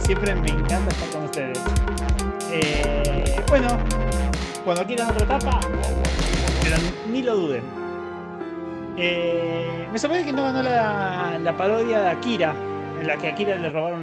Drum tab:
CC |------------------------------------------------|------------------------------------------------|------------------------------------------------|------------------------------------------------|
HH |x-----x-----x-----o-----x-----x-----x-----o-----|x-----x-----x-----o-----x-----x-----x-----o-----|x-----x-----x-----o-----x-----x-----x-----o-----|x-----x-----x-----o-----x-----x-----x-----o-----|
SD |---r--------------------o--------------------r--|---r--------------------o-----r--------------r--|---r--------------------o--------------------r--|---r--------------------o---o---o---o---o---o---|
BD |o-----------------------------------------------|o--------o--------------------------------o-----|o-----------------------------------------------|o--------o--------------------------------o-----|

CC |x-----------------------------------------------|------------------------------------------------|------------------------------------------------|------------------------------------------------|
HH |------------------------------------------------|------------------------------------------------|------------------------------------------------|------------------------------------------------|
SD |------------------------------------------------|------------------------------------------------|------------------------------------------------|------------------------------------------------|
BD |------------------------------------------------|------------------------------------------------|------------------------------------------------|------------------------------------------------|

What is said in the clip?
siempre me encanta estar con ustedes. Eh, bueno, cuando quieran otra etapa, pero ni lo duden. Eh, me sorprende que no ganó la, la parodia de Akira, en la que a Akira le robaron